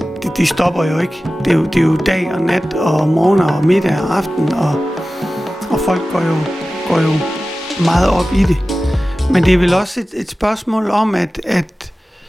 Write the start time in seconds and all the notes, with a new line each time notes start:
Already playing: A3 B3 C#4 E4
0.01 F#3 C#4 E4 F#4 A4 C#5 F#5, kick, mid tom, riser, high conga
0.16 muted conga
0.26 B3
0.41 muted conga
0.50 E4, kick, cross-stick, mid tom
0.65 muted conga, low conga
0.76 F#3 C#4 E4 F#4 A4
1.00 C#4, kick, mid tom, muted conga
1.24 A3, muted conga, high conga, low conga
1.40 mid tom, high conga
1.50 F#3, kick, cross-stick, muted conga
1.65 high conga
1.75 B3, mid tom, muted conga, high conga
1.99 C#4 E4 F#4 A4, kick, mid tom, high conga
2.15 muted conga
2.25 F#3
2.39 muted conga
2.49 C#4, kick, cross-stick, mid tom
2.63 muted conga, low conga
2.74 A3 C#4 E4 F#4 A4
2.98 F#3, kick, mid tom, muted conga
3.23 B3, muted conga, high conga
3.38 low conga
3.49 E4, kick, cross-stick, mid tom, muted conga
3.63 low conga
3.73 F#3, muted conga, high conga
3.88 mid tom, high conga
3.98 C#4 E4 F#4 A4, kick, mid tom, high conga
4.13 muted conga
4.23 A3, mid tom
4.38 muted conga
4.48 F#3, kick, mid tom
4.62 muted conga, low conga
4.72 B3 C#4 E4 F#4 A4, mid tom
4.97 C#4 E4 F#4 A4, kick, mid tom, muted conga
5.22 A3, mid tom, muted conga, high conga, low conga
5.36 mid tom, high conga
5.47 F#3, kick, mid tom, muted conga
5.61 high conga
5.71 B3 C#4 E4 F#4 A4, mid tom, muted conga, high conga
5.96 C#4 E4 F#4 A4, kick, mid tom, high conga
6.11 mid tom, muted conga
6.21 A3, mid tom
6.36 mid tom, muted conga
6.46 C#4 E4 F#4 A4, kick, mid tom
6.61 mid tom, muted conga, low conga
6.71 A3, mid tom, high conga
6.85 mid tom
6.95 C#4 E4 F#4 A4, kick, mid tom, muted conga
7.03 mid tom
7.10 mid tom
7.15 mid tom
7.20 C#4 E4 F#4 A4, mid tom, muted conga, high conga
7.28 mid tom
7.35 mid tom, low conga
7.40 mid tom
7.70 snare
7.85 snare
7.95 F#1 F#3 C#4 E4 F#4 A4 E5 A5, kick, tambourine, crash, impact
8.19 B3, open hi-hat, tambourine
8.34 F#1, tambourine
8.44 E4, kick, cross-stick, tambourine
8.69 F#3 C#4 E4 F#4 A4, open hi-hat, tambourine
8.84 C#2, tambourine
8.94 F#1 C#4, kick, tambourine
9.19 C#2 A3, open hi-hat, tambourine
9.33 mid tom, tambourine
9.43 F#3, kick, cross-stick, tambourine
9.68 B3, open hi-hat, mid tom, tambourine